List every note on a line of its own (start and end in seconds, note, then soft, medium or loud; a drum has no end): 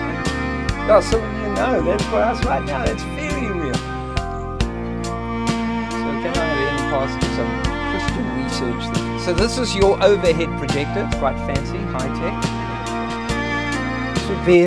0.00 0.21 A#1 loud
0.00 0.25 A#3 soft
0.00 0.25 A#3 medium
0.00 0.26 D#4 medium
0.00 0.25 F4 medium
0.00 0.68 F4 medium
0.00 1.10 G4 medium
0.00 1.09 F5 medium
0.00 1.10 D#6 medium
0.09 0.71 C4 loud
0.25 0.66 D2 medium
0.25 1.11 A#2 medium
0.25 1.12 G3 medium
0.25 1.10 A#3 medium
0.25 1.12 A#3 medium
0.25 1.13 F4 medium
0.25 snare loud
0.25 closed hi-hat medium
0.68 1.09 G1 medium
0.68 1.11 F4 medium
0.68 kick medium
0.68 closed hi-hat medium
0.73 1.16 D4 loud
1.12 1.74 C2 loud
1.12 1.56 C3 medium
1.12 1.56 D#3 medium
1.12 1.96 C4 medium
1.12 1.56 C4 medium
1.12 1.79 C4 loud
1.12 1.55 D#4 medium
1.12 1.54 G4 medium
1.12 4.57 C5 medium
1.12 4.58 G5 medium
1.12 4.57 D#6 medium
1.12 kick loud
1.12 closed hi-hat medium
1.55 1.98 C4 soft
1.55 1.99 D#4 medium
1.55 2.40 G4 medium
1.55 1.99 G4 medium
1.55 closed hi-hat medium
1.79 2.39 C2 medium
1.79 2.46 A#3 loud
1.98 2.42 C3 medium
1.98 2.43 D#3 medium
1.98 2.84 C4 medium
1.98 2.43 C4 medium
1.98 2.42 D#4 medium
1.98 2.40 G4 medium
1.98 snare loud
1.98 closed hi-hat loud
2.41 3.26 C2 loud
2.41 4.18 F3 medium
2.41 2.84 C4 soft
2.41 2.85 D#4 soft
2.41 3.27 G4 medium
2.41 2.86 G4 soft
2.41 kick loud
2.41 closed hi-hat medium
2.66 snare soft
2.85 3.29 D#3 medium
2.85 3.30 C4 medium
2.85 3.72 C4 medium
2.85 3.29 D#4 medium
2.85 3.27 G4 medium
2.85 kick medium
2.85 closed hi-hat loud
3.28 4.13 C2 medium
3.28 3.72 C4 soft
3.28 3.73 D#4 soft
3.28 3.73 G4 medium
3.28 4.15 G4 medium
3.28 closed hi-hat medium
3.73 4.59 C3 medium
3.73 4.59 D#3 medium
3.73 4.60 C4 medium
3.73 4.58 C4 medium
3.73 4.60 D#4 medium
3.73 4.61 G4 medium
3.73 4.14 G5 medium
3.73 snare loud
3.73 closed hi-hat medium
4.16 4.57 F1 medium
4.16 4.59 G4 medium
4.16 4.57 F5 medium
4.16 kick medium
4.16 closed hi-hat medium
4.59 6.30 A#1 loud
4.59 5.03 A#2 medium
4.59 5.04 F3 medium
4.59 5.06 F3 medium
4.59 5.45 A#3 medium
4.59 5.04 A#3 medium
4.59 5.03 D4 medium
4.59 5.02 F4 medium
4.59 11.53 A#4 medium
4.59 14.55 F5 medium
4.59 11.53 D6 medium
4.59 kick loud
4.59 closed hi-hat medium
5.03 6.36 A#3 loud
5.03 5.46 A#3 soft
5.03 5.47 D4 medium
5.03 5.47 F4 medium
5.03 5.89 F4 medium
5.03 closed hi-hat medium
5.47 5.90 A#2 medium
5.47 5.91 F3 medium
5.47 6.33 A#3 medium
5.47 5.91 A#3 medium
5.47 5.90 D4 medium
5.47 5.89 F4 medium
5.47 snare loud
5.47 closed hi-hat loud
5.90 6.33 A#3 soft
5.90 6.34 D4 soft
5.90 6.34 F4 medium
5.90 6.76 F4 medium
5.90 closed hi-hat medium
6.33 7.17 A#1 loud
6.33 6.77 F3 medium
6.33 7.20 A#3 medium
6.33 6.78 A#3 medium
6.33 6.99 D4 loud
6.33 6.77 D4 medium
6.33 6.76 F4 medium
6.33 closed hi-hat loud
6.77 7.21 A#3 soft
6.77 7.21 D4 soft
6.77 7.21 F4 medium
6.77 7.63 F4 medium
6.77 closed hi-hat medium
6.99 7.67 C4 loud
7.21 7.67 C2 medium
7.21 8.07 A#2 medium
7.21 8.08 F3 medium
7.21 8.49 A#3 medium
7.21 8.09 A#3 medium
7.21 8.08 D4 medium
7.21 8.09 F4 medium
7.21 snare loud
7.21 closed hi-hat medium
7.64 8.05 F1 medium
7.64 8.12 D4 loud
7.64 8.93 F4 medium
7.64 kick medium
7.64 closed hi-hat medium
8.08 9.35 A#1 loud
8.08 8.52 A#2 medium
8.08 11.52 F3 medium
8.08 8.52 F3 medium
8.08 8.52 A#3 medium
8.08 8.77 C4 loud
8.08 8.51 D4 medium
8.08 8.50 F4 medium
8.08 kick loud
8.08 closed hi-hat medium
8.51 9.37 A#3 medium
8.51 8.95 A#3 soft
8.51 8.95 D4 medium
8.51 8.95 F4 medium
8.51 closed hi-hat medium
8.75 9.41 A#3 loud
8.95 9.39 A#2 medium
8.95 9.39 F3 medium
8.95 9.39 A#3 medium
8.95 9.38 D4 medium
8.95 9.81 F4 medium
8.95 9.37 F4 medium
8.95 snare loud
8.95 closed hi-hat loud
9.38 10.21 A#1 medium
9.38 11.13 F3 medium
9.38 10.24 A#3 medium
9.38 9.81 A#3 soft
9.38 9.82 D4 soft
9.38 9.82 F4 medium
9.38 kick loud
9.38 closed hi-hat medium
9.81 10.25 F3 medium
9.81 10.26 A#3 medium
9.81 10.25 D4 medium
9.81 10.68 F4 medium
9.81 10.24 F4 medium
9.81 kick medium
9.81 closed hi-hat loud
10.25 11.09 A#1 medium
10.25 11.11 A#3 medium
10.25 10.68 A#3 medium
10.25 10.68 D4 soft
10.25 10.69 F4 medium
10.25 closed hi-hat medium
10.68 11.54 A#2 medium
10.68 11.56 F3 medium
10.68 11.56 A#3 loud
10.68 11.56 D4 medium
10.68 11.53 F4 medium
10.68 11.57 F4 medium
10.68 10.89 G5 medium
10.68 snare loud
10.68 closed hi-hat medium
10.89 11.10 F5 medium
11.12 11.53 F1 medium
11.12 11.53 A#3 medium
11.12 11.53 D5 medium
11.12 kick medium
11.12 closed hi-hat medium
11.54 13.26 A#1 loud
11.54 11.99 A#2 medium
11.54 12.04 F3 medium
11.54 11.99 G3 medium
11.54 12.40 A#3 medium
11.54 12.00 A#3 medium
11.54 11.99 D#4 medium
11.54 11.97 F4 medium
11.54 14.55 G4 medium
11.54 14.55 D#6 medium
11.54 kick loud
11.54 closed hi-hat medium
11.98 12.42 A#3 soft
11.98 13.31 A#3 loud
11.98 12.43 D#4 medium
11.98 12.42 F4 medium
11.98 12.84 F4 medium
11.98 closed hi-hat medium
12.42 12.86 A#2 medium
12.42 12.86 G3 medium
12.42 13.27 A#3 medium
12.42 12.86 A#3 medium
12.42 12.85 D#4 medium
12.42 12.84 F4 medium
12.42 snare loud
12.42 closed hi-hat loud
12.85 13.28 A#3 soft
12.85 13.30 D#4 soft
12.85 13.29 F4 medium
12.85 13.71 F4 medium
12.85 closed hi-hat medium
13.09 snare soft
13.28 14.13 A#1 loud
13.28 13.73 G3 medium
13.28 14.14 A#3 medium
13.28 13.73 A#3 medium
13.28 13.76 D4 loud
13.28 13.71 F4 medium
13.28 closed hi-hat loud
13.72 14.15 A#3 soft
13.72 14.19 C4 loud
13.72 14.15 D#4 soft
13.72 14.15 F4 medium
13.72 14.55 F4 medium
13.72 closed hi-hat medium
14.15 14.55 D2 medium
14.15 14.55 A#2 medium
14.15 14.55 G3 medium
14.15 14.55 A#3 medium
14.15 14.55 A#3 loud
14.15 14.55 D#4 medium
14.15 14.55 F4 medium
14.15 snare loud
14.15 closed hi-hat medium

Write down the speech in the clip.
And yeah, some of you know that for us right now, that's very real. So can I then pass to some Christian research? So this is your overhead projector. It's quite fancy, high tech. So